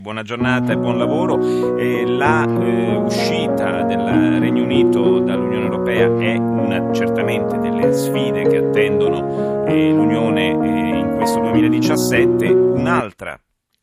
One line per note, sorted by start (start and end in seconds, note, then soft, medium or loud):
0.40 2.22 B2 soft
0.71 1.91 F#3 soft
1.01 2.22 D#4 soft
1.32 1.93 F#4 soft
1.63 2.23 B4 soft
1.95 2.25 F#4 soft
2.25 4.07 A#2 soft
2.56 3.77 F#3 soft
2.88 4.08 G#3 soft
3.18 3.78 A#3 soft
3.48 4.09 C#4 soft
3.80 4.10 A#3 soft
4.10 4.71 B2 soft
4.10 4.76 D#4 medium
4.41 5.02 F#3 soft
4.72 5.93 B2 soft
4.72 5.06 F4 medium
5.03 5.63 F#3 soft
5.03 5.94 F#4 medium
5.35 5.95 B3 soft
5.65 5.96 F#3 soft
5.96 7.78 A#2 soft
5.96 7.49 A#4 medium
6.27 6.88 A#3 soft
6.58 7.78 C#4 soft
6.90 7.50 A#3 soft
7.21 7.81 G#3 soft
7.51 7.81 A#3 soft
7.82 8.42 C#3 soft
7.82 8.40 B4 medium
8.14 8.74 G#3 soft
8.44 9.64 C#3 soft
8.44 8.77 A#4 medium
8.75 9.36 G#3 soft
8.75 9.71 G#4 medium
9.06 9.66 F4 soft
9.37 9.67 G#3 soft
9.68 10.27 D#3 soft
9.68 10.58 D#4 soft
9.99 10.59 A#3 soft
10.29 11.49 D#3 soft
10.60 11.20 A#3 soft
10.92 11.52 C#4 soft
10.92 11.21 C#5 soft
11.22 11.52 A#3 soft
11.22 11.51 A#5 soft
11.52 12.14 B2 soft
11.52 12.12 D#4 medium
11.85 12.45 F#3 soft
12.15 12.75 B2 soft
12.15 12.48 F4 medium
12.46 13.00 F#3 soft
12.46 13.00 F#4 medium
12.76 13.00 B2 soft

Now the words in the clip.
Buona giornata e buon lavoro. Eh, la eh, uscita del Regno Unito dall'Unione Europea è una certamente delle sfide che attendono eh, l'Unione eh, in questo 2017. Un'altra